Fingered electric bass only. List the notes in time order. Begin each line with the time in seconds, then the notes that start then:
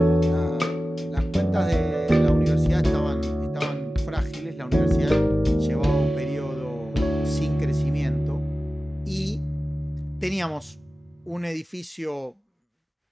Already playing: E2
1.35 F#2
1.73 E2
2.10 D#2
2.29 D#2
2.47 D#2
2.85 D2
4.73 E2
5.09 G#1
5.30 G#1
5.47 D#2
5.84 D2
6.96 D2